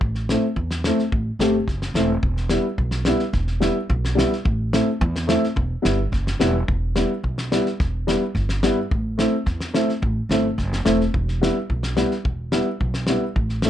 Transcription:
0.01 upright bass A1, kick
0.15 snare
0.29 upright piano A3 C4 E4, snare
0.56 upright bass E2, kick
0.71 snare
0.84 upright piano A3 C4 E4, snare
0.99 snare
1.12 upright bass A1, kick
1.39 upright bass G1, upright piano A3 C4 G4, snare
1.68 upright bass F#1, kick, snare
1.82 snare
1.94 upright bass E1, upright piano A3 C4 E4, snare
2.23 upright bass E1, kick
2.37 snare
2.49 upright piano G3 B3 E4, snare
2.78 upright bass B1, kick
2.91 snare
3.05 upright piano G3 B3 E4, snare
3.19 snare
3.33 upright bass E1, kick, snare
3.47 snare
3.60 upright piano G3 B3 E4, snare
3.90 upright bass B1, kick
4.05 snare
4.15 upright piano G3 B3 E4, snare
4.33 snare
4.45 upright bass A1, kick
4.73 upright piano A3 C4 E4, snare
5.01 upright bass E2, kick
5.16 snare
5.27 upright piano A3 C4 E4, snare
5.44 snare
5.56 upright bass E1, kick
5.82 upright bass G1, upright piano G3 B3 E4, snare
6.12 upright bass F#1, kick, snare
6.27 snare
6.40 upright bass E1, upright piano G3 B3 E4, snare
6.68 upright bass E1, kick
6.96 upright piano G3 B3 E4, snare
7.23 upright bass B1, kick
7.38 snare
7.52 upright piano G3 B3 E4, snare
7.66 snare
7.80 upright bass E1, kick, snare
8.07 upright piano G3 B3 E4, snare
8.35 upright bass G1, kick, snare
8.49 snare
8.63 upright piano G3 B3 E4, snare
8.91 upright bass A1, kick
9.18 upright piano A3 C4 E4, snare
9.46 upright bass E2, kick, snare
9.61 snare
9.74 upright piano A3 C4 E4, snare
9.89 snare
10.02 upright bass A1, kick
10.29 upright bass G1, upright piano A3 C4 E4, snare
10.58 upright bass F#1, kick, snare
10.73 snare
10.85 upright bass E1, upright piano A3 C4 E4, snare
11.01 snare
11.14 upright bass E1, kick
11.29 snare
11.41 upright piano G3 B3 E4, snare
11.70 upright bass B1, kick
11.83 snare
11.96 upright piano G3 B3 E4, snare
12.11 snare
12.25 upright bass E1, kick
12.52 upright piano G3 B3 E4, snare
12.80 upright bass B1, kick
12.94 snare
13.07 upright piano G3 B3 E4, snare
13.36 upright bass A1, kick
13.49 snare
13.62 upright piano A3 C4, snare

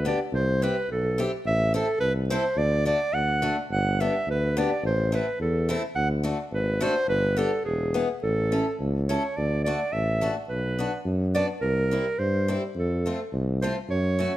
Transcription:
Already playing: tuba D2
0.05 steel-string acoustic guitar B3 D4 G4, clarinet D5
0.33 tuba C2, clarinet C5
0.62 steel-string acoustic guitar C4 E4 G4, clarinet B4
0.90 tuba B1, clarinet A4
1.18 steel-string acoustic guitar C4 E4 G4
1.45 tuba A1, clarinet E5
1.74 steel-string acoustic guitar C4 E4 A4, clarinet A4
2.00 tuba C2, clarinet B4
2.29 steel-string acoustic guitar C4 E4 A4, clarinet C5
2.56 tuba D2, clarinet D5
2.85 steel-string acoustic guitar A3 D4 F#4, clarinet D5
3.13 tuba D2, clarinet F#5
3.42 steel-string acoustic guitar A3 D4 F#4
3.70 tuba G1, clarinet F#5
4.00 steel-string acoustic guitar B3 D4 G4, clarinet E5
4.27 tuba D2, clarinet B4
4.57 steel-string acoustic guitar B3 D4 G4, clarinet D5
4.83 tuba A1, clarinet C5
5.12 steel-string acoustic guitar A3 C4 E4, clarinet B4
5.39 tuba E2, clarinet A4
5.69 steel-string acoustic guitar A3 C4 E4
5.95 tuba D2, clarinet F#5
6.24 steel-string acoustic guitar A3 D4 F#4
6.51 tuba G#1, clarinet B4
6.81 steel-string acoustic guitar A3 D4 F#4, clarinet C5
7.07 tuba G1, clarinet B4
7.37 steel-string acoustic guitar B3 D4 G4, clarinet A4
7.65 tuba E1, clarinet G#4
7.94 steel-string acoustic guitar B3 E4 G#4
8.22 tuba A1, clarinet A4
8.52 steel-string acoustic guitar C#4 E4 A4
8.79 tuba C#2
9.09 steel-string acoustic guitar C#4 E4 A4, clarinet C#5
9.37 tuba D2, clarinet D5
9.64 steel-string acoustic guitar A3 D4 F#4, clarinet D5
9.93 tuba A1, clarinet E5
10.21 steel-string acoustic guitar A3 D4 F#4
10.49 tuba B1, clarinet B4
10.79 steel-string acoustic guitar B3 D4 F#4
11.05 tuba F#2
11.35 steel-string acoustic guitar B3 D4 F#4, clarinet D5
11.61 tuba C2, clarinet A#4
11.91 steel-string acoustic guitar G3 C4 E4
12.19 tuba G2, clarinet C5
12.48 steel-string acoustic guitar G3 C4 E4
12.76 tuba F2, clarinet A4
13.06 steel-string acoustic guitar A3 C4 F4
13.33 tuba C2
13.62 steel-string acoustic guitar A3 C4 F4, clarinet C5
13.89 tuba F#2, clarinet C#5
14.19 steel-string acoustic guitar A3 C#4 F#4

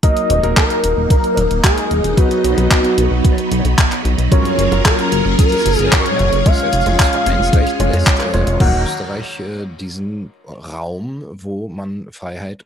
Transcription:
0.03 grand piano F#3 A#3 D#4 A#4, string machine F#3 A#3 D#4, analog synth lead D#5, kick, closed hi-hat
0.17 closed hi-hat
0.30 analog synth bass D#1, closed hi-hat
0.43 analog synth bass D#1, grand piano F#3 A#3 D#4 A#4, closed hi-hat
0.57 analog synth lead A#4, kick, clap, closed hi-hat
0.70 closed hi-hat
0.83 analog synth bass D#1, closed hi-hat
0.97 analog synth bass D#1
1.10 analog synth lead A#4, kick, closed hi-hat
1.24 closed hi-hat
1.37 analog synth bass D#1, closed hi-hat
1.51 analog synth bass D#1, closed hi-hat
1.64 analog synth lead G#4, kick, clap, closed hi-hat
1.78 closed hi-hat
1.91 analog synth bass D#1, closed hi-hat
2.04 analog synth bass D#1, closed hi-hat
2.17 grand piano F#3 B3 D#4 B4, string machine B3, analog synth lead F#4, kick, closed hi-hat
2.31 closed hi-hat
2.44 analog synth bass B1, closed hi-hat
2.58 analog synth bass B1, grand piano F#3 B3 D#4 B4, closed hi-hat
2.71 analog synth lead F#4, kick, clap, closed hi-hat
2.85 closed hi-hat
2.98 analog synth bass B1, closed hi-hat
3.11 analog synth bass B1
3.25 kick, closed hi-hat
3.38 closed hi-hat
3.51 analog synth bass B1, closed hi-hat
3.65 analog synth bass B1, closed hi-hat
3.78 kick, clap, closed hi-hat
3.92 clap, closed hi-hat
4.05 analog synth bass B1, closed hi-hat
4.18 analog synth bass B1, closed hi-hat
4.32 grand piano F#3 C#4 F4 A#4, string machine C#4 F4 G#4 A#4, analog synth lead C#5, kick, closed hi-hat
4.45 closed hi-hat
4.58 analog synth bass F#1, closed hi-hat
4.72 analog synth bass F#1, grand piano F#3 C#4 F4 A#4, closed hi-hat
4.85 analog synth lead A#4, kick, clap, closed hi-hat
4.99 closed hi-hat
5.12 analog synth bass F#1, closed hi-hat
5.25 analog synth bass F#1
5.39 analog synth lead A#4, kick, closed hi-hat
5.52 closed hi-hat
5.66 analog synth bass F#1, closed hi-hat
5.78 analog synth bass F#1, analog synth lead G#4, closed hi-hat
5.92 analog synth lead C#5, kick, clap, closed hi-hat
6.06 closed hi-hat
6.19 analog synth bass F#1, closed hi-hat
6.32 analog synth bass F#1, closed hi-hat
6.46 grand piano G#3 C#4 F4 C#5, string machine C#4 F4, analog synth lead F5, kick, closed hi-hat
6.59 closed hi-hat
6.73 analog synth bass F1, closed hi-hat
6.86 analog synth bass F1, grand piano G#3 C#4 F4 C#5, closed hi-hat
6.99 analog synth lead F5, kick, clap, closed hi-hat
7.13 closed hi-hat
7.26 analog synth bass F1, closed hi-hat
7.40 analog synth bass F1
7.53 kick, closed hi-hat
7.67 closed hi-hat
7.80 analog synth bass F1, grand piano G#3 C#4 F4 C#5, closed hi-hat
7.93 analog synth bass F2, closed hi-hat
8.07 kick, clap, closed hi-hat
8.20 clap, closed hi-hat
8.33 analog synth bass F1, grand piano G#3 C#4 F4 C#5, closed hi-hat
8.47 analog synth bass F1, closed hi-hat
8.60 analog synth bass D#1, string machine D#3 D#4 F#4 A#4 A#5, grand piano F#3 A#3 D#4 A#4, analog synth lead F#5, kick, crash

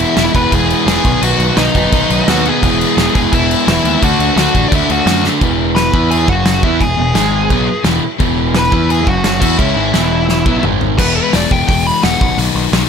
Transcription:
Already playing: overdriven electric guitar E2 B2 E3 G#3 B3 E4, lead electric guitar E4 E5
0.16 picked electric bass E1, overdriven electric guitar E2 B2 E3 G#3 B3 E4, snare, crash
0.34 picked electric bass E1, overdriven electric guitar E2 B2 E3 G#3 B3 E4, lead electric guitar B4 B5, kick, crash
0.52 picked electric bass E1, overdriven electric guitar E2 B2 E3 G#3 B3 E4, lead electric guitar G#4 G#5, kick, crash
0.70 crash
0.87 picked electric bass E1, overdriven electric guitar E2 B2 E3 G#3 B3 E4, lead electric guitar G#4 G#5, snare, crash
1.05 picked electric bass B1, overdriven electric guitar B2 D#3 F#3 B3 D#4, kick, crash
1.22 picked electric bass B1, overdriven electric guitar B2 D#3 F#3 B3 D#4, lead electric guitar F#4 F#5, crash
1.39 picked electric bass B1, crash
1.57 picked electric bass B1, overdriven electric guitar B2 D#3 F#3 B3 D#4, lead electric guitar D#4 D#5, snare, crash
1.75 picked electric bass F#1, overdriven electric guitar B2 D#3 F#3 B3 D#4, kick, crash
1.92 picked electric bass B1, overdriven electric guitar B2 D#3 F#3 B3 D#4, kick, crash
2.10 picked electric bass B1, crash
2.28 picked electric bass D#2, overdriven electric guitar B2 D#3 F#3 B3 D#4, lead electric guitar F#4 F#5, snare, crash
2.45 overdriven electric guitar B2 D#3 F#3 B3 D#4, lead electric guitar G#4 G#5, crash
2.62 picked electric bass E1, overdriven electric guitar E2 B2 E3 G#3 B3 E4, kick, crash
2.81 crash
2.97 picked electric bass E1, overdriven electric guitar E2 B2 E3 G#3 B3 E4, snare, crash
3.15 picked electric bass E1, overdriven electric guitar E2 B2 E3 G#3 B3 E4, lead electric guitar G#4 G#5, kick, crash
3.33 picked electric bass E1, overdriven electric guitar E2 B2 E3 G#3 B3 E4, lead electric guitar E4 E5, kick, crash
3.51 crash
3.67 picked electric bass E1, overdriven electric guitar E2 B2 E3 G#3 B3 E4, snare, crash
3.84 picked electric bass D#2, overdriven electric guitar E2 B2 E3 G#3 B3 E4, crash
4.02 picked electric bass D2, overdriven electric guitar D3 A3 D4 F#4, lead electric guitar F#4 F#5, kick, crash
4.19 picked electric bass D2, crash
4.36 picked electric bass D2, overdriven electric guitar D3 A3 D4 F#4, lead electric guitar F#4 F#5, snare, crash
4.54 picked electric bass A1, overdriven electric guitar D3 A3 D4 F#4, kick, crash
4.68 picked electric bass D2, overdriven electric guitar D3 A3 D4, lead electric guitar D5, kick
4.72 lead electric guitar E4 E5, overdriven electric guitar F#4, crash
4.89 picked electric bass D2, lead electric guitar F#4 F#5, crash
5.06 picked electric bass F#2, overdriven electric guitar D3 A3 D4 F#4, snare, crash
5.24 overdriven electric guitar D3 A3 D4 F#4, snare
5.41 picked electric bass E1, overdriven electric guitar E2 B2 E3, kick, crash
5.75 lead electric guitar B4 B5, snare, crash
5.92 picked electric bass E2, overdriven electric guitar E3 B3 E4, kick
6.11 lead electric guitar G#4 G#5, crash
6.27 picked electric bass F#1, overdriven electric guitar F#2 C#3 F#3, lead electric guitar F#5, kick
6.32 lead electric guitar F#4
6.46 snare, crash
6.62 picked electric bass E2, overdriven electric guitar E3 B3 E4, lead electric guitar E5, kick
6.66 lead electric guitar E4
6.80 picked electric bass E1, overdriven electric guitar E2 B2, lead electric guitar G#4 G#5, kick, crash
6.97 picked electric bass E1, overdriven electric guitar E2 B2
7.14 picked electric bass G#1, overdriven electric guitar G#2 D#3 G#3, snare, crash
7.50 picked electric bass B1, overdriven electric guitar B2 F#3 B3, kick, crash
7.67 muted overdriven electric guitar stroke, muted picked electric bass stroke
7.84 picked electric bass E1, overdriven electric guitar E2 B2 E3, snare, crash
8.02 muted overdriven electric guitar stroke, muted picked electric bass stroke
8.19 picked electric bass E1, overdriven electric guitar E2 B2 E3, kick, crash
8.55 lead electric guitar B4 B5, snare, crash
8.71 picked electric bass E2, overdriven electric guitar E3 B3 E4, kick
8.90 lead electric guitar G#4 G#5, crash
9.05 picked electric bass F#1, overdriven electric guitar F#2 C#3 F#3, lead electric guitar F#4 F#5, kick
9.24 snare, crash
9.40 picked electric bass E2, overdriven electric guitar E3 B3 E4, lead electric guitar F#4 F#5, kick, crash
9.58 picked electric bass C#2, overdriven electric guitar C#3 G#3 C#4, lead electric guitar E4 E5, kick, crash
9.75 picked electric bass G#1, overdriven electric guitar G#2 D#3 G#3
9.93 picked electric bass E1, overdriven electric guitar E2 B2 E3, snare, crash
10.29 snare
10.46 picked electric bass B1, overdriven electric guitar B2 F#3 B3, kick
10.62 picked electric bass G#1, overdriven electric guitar G#2 D#3 G#3, mid tom
10.81 floor tom
10.98 picked electric bass E1, overdriven electric guitar E3 G#3 B3 E4, lead electric guitar B4, kick, crash
11.16 lead electric guitar B4
11.33 picked electric bass E1, overdriven electric guitar E3 G#3 B3 E4, lead electric guitar D5, snare, open hi-hat
11.51 picked electric bass E1, overdriven electric guitar E3 G#3 B3 E4, lead electric guitar G5, kick
11.68 picked electric bass E1, overdriven electric guitar E3 G#3 B3 E4, lead electric guitar G5, kick, open hi-hat
11.87 lead electric guitar B5
12.03 picked electric bass E1, overdriven electric guitar E3 G#3 B3 E4, lead electric guitar F#5, snare, open hi-hat
12.20 picked electric bass B1, overdriven electric guitar B2 D#3 F#3 B3 D#4, kick
12.38 picked electric bass B1, overdriven electric guitar B2 D#3 F#3 B3 D#4, open hi-hat
12.55 picked electric bass B1
12.72 picked electric bass B1, overdriven electric guitar B2 D#3 F#3 B3 D#4, snare, open hi-hat

